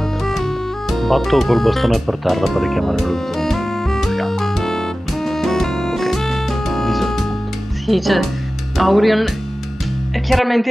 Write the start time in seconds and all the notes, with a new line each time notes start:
Already playing: G1 D#4
0.19 G4, ride
0.36 G#1 F#4, kick, ride
0.74 G#4
0.88 A#1 F#3 A#3 C4 D#4 F4 A#4, kick, hi-hat pedal, ride
1.24 G4, ride
1.41 C2 G#4, kick, ride
1.76 C4
1.93 D2, kick, hi-hat pedal, ride
2.29 E4, snare, ride
2.45 C#2 G#3 C4 C#4 D#4 F4, kick, ride
2.81 G#3
2.98 D#2 C4, kick, hi-hat pedal, ride
3.33 D#4, ride
3.50 G#2 F4, kick, snare, ride
3.86 G4, kick
4.03 G2 A#4, kick, hi-hat pedal, ride
4.38 G#4, ride
4.55 F2 F#3 A3 C4 D#4 F4 A4, kick, ride
4.93 C4
5.08 D#2 D#4, kick, hi-hat pedal, ride
5.25 snare
5.43 F#3 A3 C4 D#4 F4 F#4, snare, ride
5.60 C#2 F4, kick, ride
5.95 F#4, muted upright bass stroke, snare
6.13 C2 A4, kick, hi-hat pedal, ride
6.30 snare
6.48 G#4, snare, ride
6.65 A#1 G#3 C4 C#4 D#4 F4, kick, ride
7.01 snare, ride
7.18 G#1, kick, hi-hat pedal, ride
7.53 ride
7.70 C#2, kick
7.87 snare
8.05 G#3 C4 C#4 D#4 G4, snare
8.22 C2, kick, hi-hat pedal, ride
8.59 ride
8.75 D#2 G3 A#3 C4 C#4 F4, kick, ride
9.28 C#2, kick, hi-hat pedal, ride
9.63 ride
9.80 C2, kick, ride
10.32 F2, kick, hi-hat pedal, ride